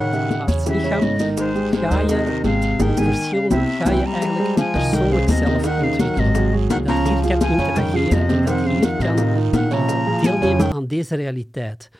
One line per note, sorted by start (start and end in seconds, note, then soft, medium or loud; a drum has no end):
0.00 0.42 A2 medium
0.00 0.45 D#3 medium
0.00 0.45 F#5 medium
0.12 0.42 C#3 medium
0.12 0.42 G4 medium
0.12 0.42 E5 medium
0.12 high bongo soft
0.12 high conga soft
0.12 maracas soft
0.30 high bongo medium
0.30 high conga medium
0.30 short guiro medium
0.30 maracas soft
0.47 0.98 E2 medium
0.47 0.62 C#3 medium
0.47 0.63 C#4 medium
0.47 0.63 C#5 medium
0.47 high bongo soft
0.47 high conga medium
0.47 short guiro medium
0.47 maracas medium
0.66 1.04 C#3 medium
0.66 0.81 E3 medium
0.66 0.81 E4 medium
0.66 0.81 G4 medium
0.66 1.05 E5 medium
0.66 high bongo medium
0.66 high conga soft
0.66 long guiro medium
0.66 maracas medium
0.84 1.13 C#3 medium
0.84 1.13 C#4 medium
0.84 1.13 C#5 medium
0.84 high bongo soft
0.84 high conga soft
0.84 maracas soft
1.01 1.85 G#1 medium
1.01 1.29 A2 medium
1.01 1.29 D#5 medium
1.01 high bongo soft
1.01 low bongo medium
1.01 high conga medium
1.01 short guiro medium
1.01 maracas soft
1.19 1.49 D#3 medium
1.19 1.49 D#4 medium
1.19 1.49 D#5 medium
1.19 high conga medium
1.19 short guiro medium
1.19 maracas medium
1.37 1.71 G#2 medium
1.37 1.71 C5 medium
1.37 high bongo medium
1.37 high conga soft
1.37 long guiro medium
1.37 maracas medium
1.55 1.84 G#3 medium
1.55 1.84 G4 medium
1.55 1.85 G#4 medium
1.55 high bongo soft
1.55 high conga soft
1.55 maracas soft
1.73 2.06 G#2 medium
1.73 2.07 C5 medium
1.73 high bongo soft
1.73 high conga medium
1.73 short guiro medium
1.73 maracas soft
1.91 2.40 D#2 medium
1.91 2.20 D#3 medium
1.91 2.20 D#4 medium
1.91 2.20 D#5 medium
1.91 high bongo soft
1.91 high conga soft
1.91 short guiro medium
1.91 maracas medium
2.09 2.42 C3 medium
2.09 2.43 D#5 medium
2.09 high bongo medium
2.09 high conga soft
2.09 long guiro medium
2.09 maracas medium
2.26 2.41 D#3 medium
2.26 2.41 D#4 medium
2.26 2.41 D#5 medium
2.26 high bongo soft
2.26 high conga soft
2.26 maracas soft
2.44 2.77 G#1 medium
2.44 2.83 C3 medium
2.44 2.73 G#3 medium
2.44 2.73 G4 medium
2.44 2.74 G#4 medium
2.44 2.83 F5 medium
2.44 high bongo soft
2.44 low bongo medium
2.44 high conga medium
2.44 short guiro medium
2.44 maracas soft
2.62 high conga soft
2.62 short guiro medium
2.62 maracas medium
2.79 2.93 G#1 medium
2.79 2.99 D#3 medium
2.79 2.91 D#4 medium
2.79 2.91 G4 medium
2.79 2.91 G#4 medium
2.79 3.00 G5 medium
2.79 low bongo medium
2.79 high conga medium
2.79 long guiro medium
2.79 maracas medium
2.97 3.10 G#1 medium
2.97 3.35 D#3 medium
2.97 3.09 D#4 medium
2.97 3.09 G4 medium
2.97 3.09 G#4 medium
2.97 3.35 G#5 medium
2.97 low bongo medium
2.97 high conga medium
2.97 long guiro medium
2.97 maracas medium
3.33 3.50 C#3 medium
3.33 3.51 F5 medium
3.51 3.64 C2 medium
3.51 3.84 C3 medium
3.51 3.62 C4 medium
3.51 3.62 E4 medium
3.51 3.62 G4 medium
3.51 3.84 E5 medium
3.51 low bongo medium
3.51 high conga medium
3.51 long guiro medium
3.51 maracas medium
3.85 3.99 C2 medium
3.85 4.07 E3 medium
3.85 3.98 C4 medium
3.85 3.98 E4 medium
3.85 3.97 G4 medium
3.85 4.08 G5 medium
3.85 low bongo medium
3.85 high conga medium
3.85 long guiro medium
3.85 maracas medium
4.05 4.57 G3 medium
4.05 4.58 A#5 loud
4.22 high bongo medium
4.22 high conga soft
4.22 maracas medium
4.39 4.68 G#3 medium
4.39 4.69 G#4 medium
4.39 4.69 C5 medium
4.39 high bongo soft
4.39 high conga soft
4.57 4.95 F3 medium
4.57 4.96 G#5 loud
4.57 high bongo medium
4.57 high conga medium
4.57 short guiro medium
4.57 maracas medium
4.74 5.24 C2 medium
4.74 5.04 D#3 medium
4.74 5.04 D#4 medium
4.74 5.04 D#5 medium
4.74 high conga soft
4.74 short guiro medium
4.74 maracas soft
4.93 5.14 D#3 medium
4.93 5.14 G5 medium
4.93 high bongo medium
4.93 high conga soft
4.93 low conga medium
4.93 long guiro medium
4.93 maracas medium
5.11 5.29 C#3 medium
5.11 5.40 G#3 medium
5.11 5.40 G#4 medium
5.11 5.40 C5 medium
5.11 5.29 F5 medium
5.11 high bongo soft
5.11 high conga soft
5.27 6.11 D#2 medium
5.27 5.62 C3 medium
5.27 5.62 D#5 loud
5.27 high bongo medium
5.27 low bongo medium
5.27 high conga medium
5.27 short guiro medium
5.27 maracas medium
5.46 5.61 D#3 medium
5.46 5.61 D#4 medium
5.46 5.61 D#5 medium
5.46 high bongo soft
5.46 high conga medium
5.46 short guiro medium
5.46 maracas soft
5.64 5.93 D#3 medium
5.64 5.84 D#3 medium
5.64 5.94 D#4 medium
5.64 5.94 D#5 medium
5.64 5.85 F#5 loud
5.64 high bongo medium
5.64 long guiro medium
5.64 maracas medium
5.82 6.02 C#3 medium
5.82 6.02 F5 medium
5.82 high bongo soft
5.82 high conga soft
5.99 6.19 D#3 medium
5.99 6.28 F#3 medium
5.99 6.28 F#4 medium
5.99 6.29 A#4 medium
5.99 6.21 F#5 loud
5.99 high bongo medium
5.99 high conga medium
5.99 short guiro medium
5.99 maracas medium
6.16 6.66 G#1 medium
6.16 6.53 C3 medium
6.16 6.54 D#5 loud
6.16 high conga soft
6.16 short guiro medium
6.16 maracas soft
6.35 6.49 F#3 medium
6.35 6.49 F#4 medium
6.35 6.50 G#4 medium
6.35 high bongo medium
6.35 high conga soft
6.35 long guiro medium
6.35 maracas medium
6.53 6.82 F#3 medium
6.53 6.82 F#4 medium
6.53 6.82 G#4 medium
6.53 high bongo soft
6.53 high conga soft
6.69 7.53 C#2 medium
6.69 6.78 D#3 medium
6.69 6.78 F#5 loud
6.69 high bongo medium
6.69 low bongo medium
6.69 high conga medium
6.69 short guiro medium
6.69 maracas medium
6.88 7.17 C#3 medium
6.88 7.38 F3 medium
6.88 7.17 C#4 medium
6.88 7.17 C#5 medium
6.88 7.18 A#5 loud
6.88 high bongo soft
6.88 high conga medium
6.88 short guiro medium
6.88 maracas soft
7.05 high bongo medium
7.05 high conga soft
7.05 long guiro medium
7.05 maracas medium
7.23 7.52 F3 medium
7.23 7.52 F4 medium
7.23 7.53 G#4 medium
7.23 high bongo soft
7.23 high conga soft
7.23 maracas medium
7.41 7.78 F3 medium
7.41 7.80 G#5 loud
7.41 high bongo medium
7.41 high conga medium
7.41 short guiro medium
7.41 maracas medium
7.58 8.08 F2 medium
7.58 7.88 C#3 medium
7.58 7.88 C#4 medium
7.58 7.88 C#5 medium
7.58 high conga soft
7.58 short guiro medium
7.58 maracas soft
7.76 7.96 D#3 medium
7.76 7.98 G5 medium
7.76 high bongo medium
7.76 high conga soft
7.76 low conga medium
7.76 long guiro medium
7.76 maracas medium
7.93 8.13 C#3 medium
7.93 8.23 F3 medium
7.93 8.23 F4 medium
7.93 8.23 G#4 medium
7.93 8.15 F5 medium
7.93 high bongo soft
7.93 high conga soft
8.11 8.94 F2 medium
8.11 8.46 C3 medium
8.11 8.48 D#5 medium
8.11 high bongo medium
8.11 low bongo medium
8.11 high conga medium
8.11 short guiro medium
8.11 maracas medium
8.29 8.44 C3 medium
8.29 8.44 C4 medium
8.29 8.44 C5 medium
8.29 high bongo soft
8.29 high conga medium
8.29 short guiro medium
8.29 maracas soft
8.46 8.76 C3 medium
8.46 8.66 D#3 medium
8.46 8.76 C4 medium
8.46 8.76 C5 medium
8.46 8.68 F#5 medium
8.46 high bongo medium
8.46 long guiro medium
8.46 maracas medium
8.65 8.84 C#3 medium
8.65 8.86 F5 medium
8.65 high bongo soft
8.65 high conga soft
8.82 9.11 D#3 medium
8.82 9.02 D#3 medium
8.82 9.12 D#4 medium
8.82 9.12 F4 medium
8.82 9.04 F#5 loud
8.82 high bongo medium
8.82 high conga medium
8.82 short guiro medium
8.82 maracas medium
8.99 9.49 A2 medium
8.99 9.36 C3 medium
8.99 9.37 D#5 medium
8.99 high conga soft
8.99 short guiro medium
8.99 maracas soft
9.18 9.32 D#3 medium
9.18 9.33 D#4 medium
9.18 9.33 F4 medium
9.18 high bongo medium
9.18 high conga soft
9.18 long guiro medium
9.18 maracas medium
9.35 9.65 D#3 medium
9.35 9.65 D#4 medium
9.35 9.65 F4 medium
9.35 high bongo soft
9.35 high conga soft
9.53 10.36 A#2 medium
9.53 9.73 D#3 medium
9.53 9.75 F#5 medium
9.53 high bongo medium
9.53 low bongo medium
9.53 high conga medium
9.53 short guiro medium
9.53 maracas medium
9.71 10.00 C#3 medium
9.71 10.25 F3 medium
9.71 10.00 C#4 medium
9.71 10.00 C#5 medium
9.71 10.27 A#5 medium
9.71 high bongo soft
9.71 short guiro medium
9.71 maracas soft
9.89 high bongo medium
9.89 high conga soft
9.89 long guiro medium
9.89 maracas medium
10.06 10.36 F3 medium
10.06 10.36 F4 medium
10.06 10.36 G#4 medium
10.06 high bongo soft
10.06 high conga soft
10.24 10.60 F3 medium
10.24 10.63 G#5 loud
10.24 high bongo medium
10.24 high conga medium
10.24 short guiro medium
10.24 maracas medium
10.42 10.72 F2 medium
10.42 10.71 C#3 medium
10.42 10.71 C#4 medium
10.42 10.71 C#5 medium
10.42 high conga soft
10.42 short guiro medium
10.42 maracas soft
10.59 10.72 D#3 medium
10.59 10.72 G5 medium
10.59 high bongo medium
10.59 high conga soft
10.59 low conga medium
10.59 long guiro medium
10.59 maracas medium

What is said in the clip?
aardslichaam ga je, verschillen, ga je eigenlijk een persoonlijk zelf ontwikkelen. Dat hier kan interageren en dat hier kan uh, deelnemen aan deze realiteit.